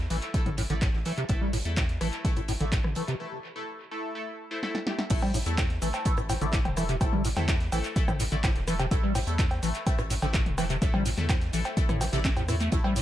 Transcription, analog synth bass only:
0.10 A1
0.46 A1
0.70 A1
0.94 A1
1.29 A1
1.65 E2
2.01 A1
2.37 A1
2.60 A1
2.84 A1
5.10 A1
5.46 E2
5.82 A1
6.18 A1
6.41 A1
6.65 E1
7.01 A1
7.37 E2
7.72 A1
8.08 A1
8.32 A1
8.56 E1
8.91 A1
9.27 E2
9.63 A1
9.99 A1
10.22 A1
10.46 E1
10.82 A1
11.18 E2
11.53 A1
11.89 A1
12.13 A1
12.37 E2
12.72 A1

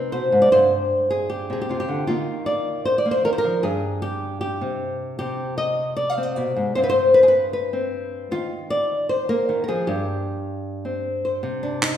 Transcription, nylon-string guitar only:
Already playing: C3 C4 D#4 B4
0.12 B2 C5
0.32 G#2
0.42 D5
0.52 G2 C5
1.10 G#4
1.30 G4
1.50 C3 G#4
1.61 G4
1.69 C3 F4
1.80 G4
1.88 D3
2.07 D#3 A#3 D#4 F4
2.46 D5
2.85 C5
2.98 D5
3.06 A#3
3.11 C5
3.24 D#3 A#4
3.33 C5
3.38 A#4
3.44 F3
3.63 G2 G#4
4.02 G4
4.41 G4
4.61 C3
5.19 C3 G4
5.58 D#5
5.96 D5
6.10 F5
6.18 C4
6.23 D#5
6.36 B2 D5
6.56 G#2
6.75 G2 C4 C5
6.83 B4
6.90 C5
7.14 B4
7.23 G#4
7.28 B4
7.53 B4
7.73 C4
8.31 D#3 F4
8.70 D5
9.09 C5
9.29 A#3 A#4
9.49 D#3
9.64 A#4
9.68 F3 G#4
9.87 G2 G4
10.85 C4
11.25 C5
11.43 C3
11.63 D4
11.82 D#4

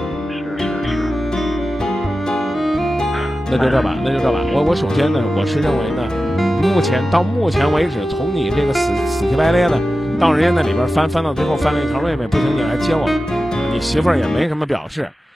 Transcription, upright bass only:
Already playing: D#2
0.11 D#2
0.59 A#1
0.83 A#1
1.79 G2
2.04 G2
2.51 D2
2.74 D2
3.71 C2
3.95 C2
4.42 G2
4.66 G2
5.63 C2
5.87 C2
6.34 G2
6.58 G2
7.53 F2
7.77 F2
8.24 C2
8.49 C2
9.44 A#1
9.68 A#1
10.16 F2
10.40 F2
11.36 D#2
11.60 D#2
12.08 A#1
12.32 A#1
13.28 A#1
13.52 A#1
14.00 F2
14.24 D#2

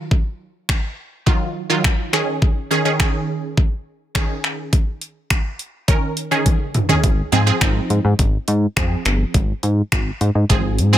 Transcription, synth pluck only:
Already playing: D#3 F#3 F4
1.26 D#3 F#3 F4
1.70 D#3 F#3 F4
2.13 D#3 C#4 G#4
2.71 D#3 C#4 G#4
2.85 D#3 C#4 G#4
2.99 D#3 C#4 G#4
4.15 D#3 C#4 G#4
5.88 D#3 C#4 A#4
6.31 D#3 C#4 G#4
6.89 D#3 C#4 G#4
7.32 F3 C4 G#4
7.46 F3 C4 G#4
7.61 F3 C4 D#4
8.76 F3 C4 G#4
10.49 F3 C4 G#4
10.93 F3 C4 G#4

